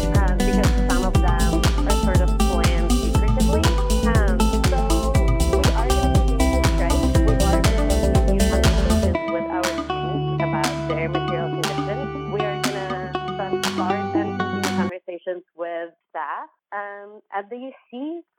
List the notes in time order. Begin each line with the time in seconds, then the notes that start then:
Already playing: G3 D4 B4 F#5
0.03 G1 G3, closed hi-hat, high conga
0.15 F#4, kick, closed hi-hat, shaker
0.28 G3, closed hi-hat
0.40 D1 G3 B3, open hi-hat, shaker
0.53 G1 G3, closed hi-hat
0.65 D4, kick, snare, clap, closed hi-hat, high conga, shaker
0.78 G3, closed hi-hat
0.90 D1 C4, open hi-hat, shaker
1.03 D1 G3, closed hi-hat
1.15 A3 C4 E4 G4, kick, closed hi-hat, shaker
1.28 A3, closed hi-hat, low conga, high woodblock
1.39 A1 A3, open hi-hat, high conga, shaker
1.53 A1 E4, snare, closed hi-hat, shaker
1.65 A3, kick, snare, clap, closed hi-hat, shaker
1.78 D4, closed hi-hat, high woodblock, shaker
1.90 A1 A3 A4, open hi-hat, shaker
2.03 A1 A3, closed hi-hat, high conga, shaker
2.15 D4, kick, closed hi-hat, shaker
2.28 A3, closed hi-hat, shaker
2.40 A1 A3 G4, open hi-hat, shaker
2.53 A1 A3, closed hi-hat, shaker
2.65 C4, kick, snare, clap, closed hi-hat, high conga, shaker
2.78 A3, closed hi-hat, shaker
2.89 A1 B3, open hi-hat, high woodblock, shaker
3.03 A1 A3, snare, open hi-hat, shaker
3.14 A4, kick, closed hi-hat, shaker
3.16 shaker
3.28 A3, snare, closed hi-hat, low conga, high woodblock
3.40 A1 A3, snare, open hi-hat, high conga, shaker
3.53 E2 A4, closed hi-hat, shaker
3.65 A3 B4, kick, snare, clap, closed hi-hat, shaker
3.78 G4, closed hi-hat, high woodblock, shaker
3.90 A1 A3, open hi-hat, shaker
4.03 A1 A3, closed hi-hat, high conga, shaker
4.15 G4, kick, closed hi-hat, shaker
4.28 A3, closed hi-hat, shaker
4.40 A1 A3 A4, open hi-hat, shaker
4.53 A1 A3, closed hi-hat, shaker
4.65 F#4, kick, snare, clap, closed hi-hat, high conga, shaker
4.78 A3, closed hi-hat, shaker
4.90 A1 E4, open hi-hat, high woodblock, shaker
5.03 A1 A3, closed hi-hat, shaker
5.15 C3 E4 G4, kick, closed hi-hat, shaker
5.28 C4, closed hi-hat, low conga, high woodblock
5.40 C2 C4, open hi-hat, high conga, shaker
5.53 C2 G4, snare, closed hi-hat, shaker
5.64 C4, kick, snare, clap, closed hi-hat, shaker
5.78 G4, closed hi-hat, high woodblock, shaker
5.90 C2 C4 G4, snare, open hi-hat, shaker
6.03 C2 C4, closed hi-hat, high conga, shaker
6.14 G4, kick, snare, closed hi-hat, shaker
6.28 C4, closed hi-hat, shaker
6.40 C2 C4 E4, open hi-hat, shaker
6.53 C2 C4, closed hi-hat, shaker
6.65 E4, kick, snare, clap, closed hi-hat, high conga, shaker
6.78 C4, closed hi-hat, shaker
6.90 C2 D4, open hi-hat, high woodblock, shaker
7.03 C2 C4, snare, open hi-hat, shaker
7.15 C4 E4, kick, closed hi-hat, shaker
7.28 G3, snare, closed hi-hat, low conga, high woodblock, shaker
7.40 C2 G3, snare, open hi-hat, high conga, shaker
7.53 G1 E4, closed hi-hat, shaker
7.65 G3 A3, kick, snare, clap, closed hi-hat, shaker
7.78 D4, closed hi-hat, high woodblock, shaker
7.90 C2 G3, open hi-hat, shaker
8.03 C2 G3, closed hi-hat, high conga, shaker
8.15 C4, kick, snare, closed hi-hat, shaker
8.28 G3, closed hi-hat, shaker
8.40 C2 G3 A3, snare, open hi-hat, shaker
8.53 C2 G3, closed hi-hat, shaker
8.64 A3, kick, snare, clap, closed hi-hat, high conga, shaker
8.78 G3, closed hi-hat, shaker
8.90 E2 A3, open hi-hat, high woodblock, shaker
9.02 E2 G3, closed hi-hat, shaker
9.15 D2 D3 E4 A4 F#5 F#6
9.28 A3, high woodblock
9.40 A3
9.53 E4
9.65 A3, clap
9.78 D4, high woodblock
9.90 A3 F#4
10.03 A3
10.15 D4
10.28 A3
10.40 A3 E4
10.53 A3
10.65 C4, clap
10.78 A3
10.90 B3, high woodblock
11.03 A3
11.15 E4 F#4
11.28 A3, high woodblock
11.40 A3
11.53 E4
11.65 A3 G4, clap
11.78 D4, high woodblock
11.90 A3
12.03 A3
12.15 D4
12.28 A3
12.40 A3 F#4
12.53 A3
12.65 C4, clap
12.78 A3
12.90 B3, high woodblock
13.03 A3
13.15 G2 G3 B3 F#4 F#5
13.28 G3, high woodblock
13.40 G3
13.53 F#4
13.65 G3, clap
13.78 E4, high woodblock
13.90 G3 G4
14.03 G3
14.15 E4
14.28 G3
14.40 G3 F#4
14.53 G3
14.65 D4, clap
14.78 G3